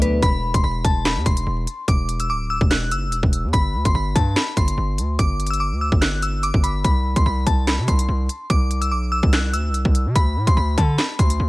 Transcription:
Already playing: D2 D3 F#3 A3 B3 D4 F#4 A4
0.02 F#3 B4, closed hi-hat
0.22 E1 B5, kick, closed hi-hat
0.54 E1 C6, kick, closed hi-hat
0.64 E1 B5
0.84 E1 A5, kick, closed hi-hat
1.05 B5, snare, clap, closed hi-hat
1.16 E2
1.26 E1 C6, kick, closed hi-hat
1.37 closed hi-hat
1.47 E1
1.67 closed hi-hat
1.88 E1 D6, kick, closed hi-hat
2.09 closed hi-hat
2.20 E6, closed hi-hat
2.29 D1 D6
2.50 E6
2.61 E1, kick
2.71 F#6, snare, clap, closed hi-hat
2.91 F#1 E6, closed hi-hat
3.07 E1
3.12 closed hi-hat
3.23 E1, kick
3.33 closed hi-hat
3.44 E2
3.53 G1 B5, kick, closed hi-hat
3.74 D2
3.85 G1 C6, kick, closed hi-hat
3.95 G1 B5
4.15 G2 A5, kick, closed hi-hat
4.36 B5, snare, clap, closed hi-hat
4.57 G1 C6, kick, closed hi-hat
4.68 closed hi-hat
4.78 G1
4.98 D2, closed hi-hat
5.19 G1 D6, kick, closed hi-hat
5.40 closed hi-hat
5.46 E6, closed hi-hat
5.53 closed hi-hat
5.60 D6
5.71 D2
5.81 E6
5.92 G1, kick
6.01 F#6, snare, clap, closed hi-hat
6.22 E6, closed hi-hat
6.43 D6, closed hi-hat
6.54 G1, kick
6.64 B5, closed hi-hat
6.84 C2 B5, kick, closed hi-hat
7.16 C2 C6, kick, closed hi-hat
7.26 C2 B5
7.46 C2 A5, kick, closed hi-hat
7.67 B5, snare, clap, closed hi-hat
7.78 C3
7.88 C2 C6, kick, closed hi-hat
7.99 closed hi-hat
8.09 C2
8.29 closed hi-hat
8.50 C2 D6, kick, closed hi-hat
8.71 closed hi-hat
8.81 E6, closed hi-hat
8.91 B1 D6
9.12 E6
9.23 C2, kick
9.33 F#6, snare, clap, closed hi-hat
9.53 D2 E6, closed hi-hat
9.69 C2
9.74 closed hi-hat
9.85 C2, kick
9.95 closed hi-hat
10.06 C3
10.16 D2 B5, kick, closed hi-hat
10.36 A2
10.47 D2 C6, kick, closed hi-hat
10.57 D2 B5
10.78 D3 A5, kick, closed hi-hat
10.98 B5, snare, clap, closed hi-hat
11.19 D2 C6, kick, closed hi-hat
11.30 closed hi-hat
11.40 D2

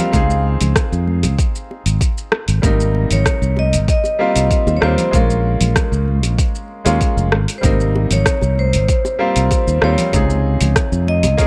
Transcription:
Already playing: G3 A#3 C4 F4 F5
0.12 C#2 C4 D#4 F4 G#4, kick, open hi-hat, high bongo, high conga, shaker
0.30 shaker
0.61 C#2, open hi-hat, high bongo, low conga, shaker
0.76 kick, cross-stick, open hi-hat, shaker
0.92 F2, shaker
1.08 high conga
1.23 C#2, open hi-hat, high bongo, shaker
1.38 kick, open hi-hat, shaker
1.55 shaker
1.71 high bongo
1.86 G#1, open hi-hat, shaker
2.01 kick, open hi-hat, shaker
2.18 shaker
2.32 cross-stick, high bongo
2.48 G#1, open hi-hat, shaker
2.62 G#1 C3 G3 A#3 D#4 A#4, kick, open hi-hat, high conga, shaker
2.80 shaker
2.95 high bongo
3.11 G#1 C#5, open hi-hat, low conga, shaker
3.26 kick, cross-stick, open hi-hat, shaker
3.42 C2, shaker
3.57 D#5, high bongo, high conga
3.73 G#1, open hi-hat, shaker
3.88 D#5, kick, open hi-hat, shaker
4.04 high bongo, shaker
4.19 G3 A#3 C4 F4
4.36 C2, open hi-hat, shaker
4.51 kick, open hi-hat, shaker
4.67 D#2, high bongo, shaker
4.77 C#5
4.81 D#2 G3 A#3 C4 F4 C5, cross-stick
4.98 open hi-hat, low conga, shaker
5.11 A#1 G#3 A#3 C#4 F4 A#4, kick, open hi-hat, high bongo, high conga, shaker
5.30 shaker
5.61 A#1, open hi-hat, low conga, shaker
5.76 kick, cross-stick, open hi-hat, high bongo, shaker
5.92 C#2, shaker
6.08 high conga
6.23 A#1, open hi-hat, high bongo, shaker
6.38 kick, open hi-hat, shaker
6.55 shaker
6.85 D#2 G#3 A#3 C#4 F4, open hi-hat, high bongo, shaker
7.01 kick, open hi-hat, shaker
7.17 F1, shaker
7.32 G#1, cross-stick, high bongo
7.48 open hi-hat, shaker
7.58 G3 C5
7.63 G#1 C3 A#3 D#4 A#4, kick, open hi-hat, high conga, shaker
7.80 shaker
7.95 high bongo
8.11 G#1 C#5, open hi-hat, low conga, shaker
8.26 kick, cross-stick, open hi-hat, shaker
8.42 C2, high bongo, shaker
8.58 C5, high conga
8.73 G#1, open hi-hat, shaker
8.88 kick, open hi-hat, shaker
9.05 high bongo, shaker
9.19 G3 A#3 C4 F4
9.36 C2, open hi-hat, shaker
9.51 kick, open hi-hat, high bongo, shaker
9.67 D#2, shaker
9.81 D#2 G3 A#3 C4 F4 C#5, cross-stick
9.98 open hi-hat, low conga, shaker
10.12 C#2 C3 D#4 F4 G#4, kick, open hi-hat, high bongo, high conga, shaker
10.30 shaker
10.61 C#2, open hi-hat, high bongo, low conga, shaker
10.76 kick, cross-stick, open hi-hat, shaker
10.92 F2, shaker
11.07 D#5, high conga
11.23 C#2, open hi-hat, high bongo, shaker
11.37 A#3 C#4 F4 G#4, kick, open hi-hat, shaker

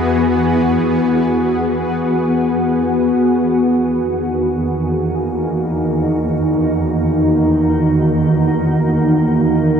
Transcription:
Already playing: E2 E3 B3 F#4 G#4
3.16 E2 D#3
3.69 D#4
3.76 A#3

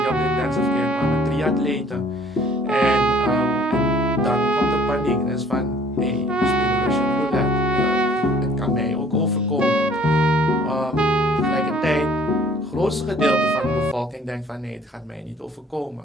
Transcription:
Already playing: G#4
0.10 D#2 F#4
0.43 C#4
0.56 G#3 A#3 C#4 F#4
1.01 D#2 D#3
1.46 G#3 A#3 C#4 F#4
1.91 F#2
2.36 G#3 B3 E4 F#4
2.68 G#4
2.82 C#2
3.26 G#3 B3 D#4 E4 F#4
3.72 C#2 C#3 E4
4.17 G#3 B3 E4 F#4 G#4
4.61 C#2
5.07 G#3 B3 E4 F#4
5.53 C#2
5.97 G#3 B3 E4 F#4
6.29 F#4
6.42 C#2
6.87 G#3 B3 C#4 E4 F#4
7.31 C#2 C#3 F#4
7.78 G#3 B3 E4 F#4
8.23 C#2 C#3
8.67 G#3 B3 E4 F#4
9.13 G#2
9.58 G#3 A#3 C#4 F#4 C#5
9.90 A#4
10.04 D#2 D#3
10.48 G#3 A#3 C#4 F#4
10.93 D#2 D#3
10.98 G#4
11.38 G#3 A#3 C#4 F#4
11.70 D#4
11.83 D#2
12.28 G#3 A#3 C#4 F#4
12.74 D#2
13.18 G#3 A#3 C#4 F#4 D#5
13.60 D#2 C5
13.66 C#5

